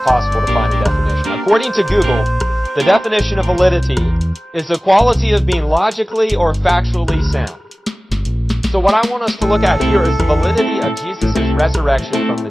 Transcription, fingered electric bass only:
0.10 G1
0.49 A#1
0.87 D2
1.89 G1
2.04 A#1
3.20 A1
3.59 C2
3.97 E2
5.00 A1
5.15 C2
6.31 G1
6.70 A#1
7.09 D2
8.11 G1
8.26 A#1
9.42 A1
9.81 C2
10.20 E2
11.23 A1
11.37 C2

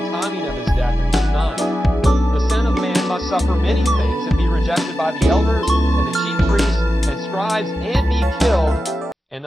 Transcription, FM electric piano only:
Already playing: F#3 B3 D4 E4 G#4
0.68 G#5
1.14 F#5
1.40 E5
1.57 F#3 B3 D4 E4 D5
1.61 G#4
2.03 F#3 B3 C#4 D4
2.07 A4
2.74 F#3 B3 C#4 D4
2.79 A4
3.65 F#3 B3 C#4 D4
3.70 A4
5.21 F3 B3 C#4 E4
5.25 G#4
5.32 A4
6.38 F3 B3 C#4 E4
6.43 A4
6.49 B4
7.96 A5 B5
8.22 C#5 F5 A5
8.41 B4 E5 G5
8.67 A4 E5 F5
8.87 G4 E5
9.01 D5

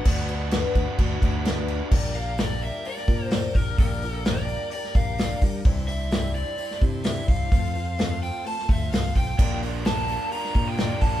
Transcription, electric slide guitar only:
2.15 F5
2.39 D5
2.62 E5
2.86 D5
3.32 C5
3.57 A#4
3.80 A#4
4.26 D5
4.73 D5
4.95 F5
5.88 E5
6.35 D5
7.05 E5
7.29 F5
8.23 G5
8.47 A5
8.69 E5
8.92 F5
9.16 G5
9.86 A5
10.33 A#5
10.68 G5
11.01 A5

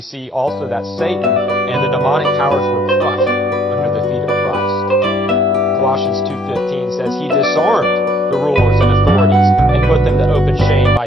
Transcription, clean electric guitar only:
1.24 E5
1.36 D5
1.48 D5
1.74 B4
2.25 D5
2.51 B4
2.89 C5
3.00 D5
3.18 C5
3.27 D5
4.28 D5
4.53 B4
4.90 C5
5.02 D5
5.29 E5
7.30 E5
7.43 D5
7.82 D5
8.56 B4
8.81 D5
9.07 D5
9.18 E5
9.32 F#5
9.69 D5
9.83 B4
10.61 B4
10.85 D5

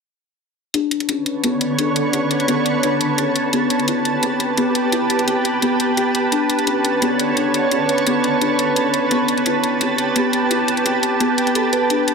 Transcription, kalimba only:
0.74 D4
1.09 C#4
1.44 B3
1.78 D4
2.13 C#4
2.48 B3
2.83 D4
3.18 C#4
3.53 B3
3.88 E4
4.23 C4
4.58 B3
4.93 E4
5.28 C4
5.62 B3
5.97 G4
6.32 D4
6.67 C#4
7.02 B3
7.37 D4
7.72 C#4
8.07 B3
8.42 D4
8.76 C#4
9.11 B3
9.46 E4
9.81 C4
10.16 B3
10.51 E4
10.86 C4
11.20 B3
11.55 A4
11.73 B4
11.90 D4

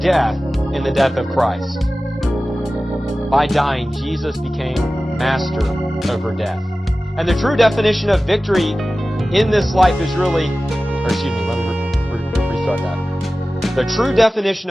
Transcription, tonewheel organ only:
Already playing: F3 C#4 D#4
0.54 G#4
0.98 F3 D#4 A#4 C5
1.75 B4
1.83 C5
2.24 G#3 C4 D4 G#4
2.69 A#4
3.11 G#4
3.54 F4
3.95 G#4
4.29 G#4
4.36 F4
4.74 F#3 C#4 F5
5.21 F#4
6.02 F#3 C#4 D#4
7.28 G#3 C#4 F4
8.55 A#3 C4 F#4
9.82 C#4 F4 G#4
12.35 C#4 F#4 A4
12.43 A#4

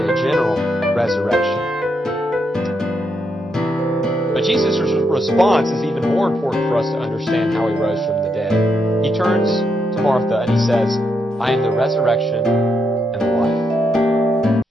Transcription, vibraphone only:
3.79 C5
4.29 A4
4.55 G4
5.27 A#4
7.76 D5
8.25 B4
8.51 A4
9.25 C5
10.99 A#4
11.49 C5
11.72 D5
11.98 C5
12.97 C5
13.46 D5
13.70 E5
13.95 D5

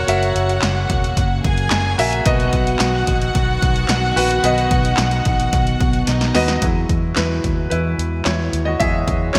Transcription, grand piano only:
Already playing: F#4 A#4 C#5
0.07 F#4 A#4 E5
1.98 F#4 A#4 E5
2.25 B2 F#4 B4 D#5
4.16 F#4 B4 F#5
4.43 B2 F#4 B4 D#5
6.34 F#4 B4 D#5
6.62 F#3 G#3 E4
7.16 E4 B4
7.70 E4 B4
8.25 E4 C#5
8.65 F#4 D#5
8.80 F#3 G#3 E4 G#4 E5
9.33 C#5

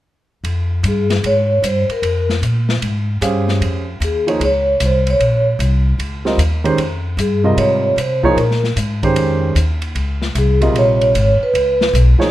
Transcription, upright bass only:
0.44 F2
0.83 G2
1.23 G#2
1.62 G2
1.89 muted upright bass stroke
2.02 F2
2.42 A#2
2.82 G#2
3.21 G2
3.61 F2
4.00 D#2
4.40 C#2
4.80 C2
5.19 A#1
5.59 C2
5.99 C#2
6.38 D#2
6.77 F2
7.17 G2
7.57 G#2
7.96 C3
8.36 A#2
8.76 G#2
9.16 F2
9.55 D#2
9.95 C#2
10.35 C2
10.75 A#1
11.14 G#1
11.40 muted upright bass stroke
11.54 C#2
11.93 B1

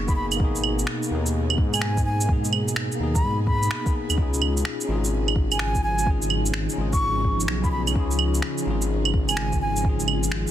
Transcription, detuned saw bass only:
Already playing: F#1
0.40 G#1
1.11 D#2
1.58 G#2
3.00 D#2
3.23 G#2
4.09 D#2
4.18 C#2
4.88 G#1
5.36 G#1
6.77 G#1
7.01 G#1
7.48 B1
7.95 C#2
8.66 G#1
9.14 G#1

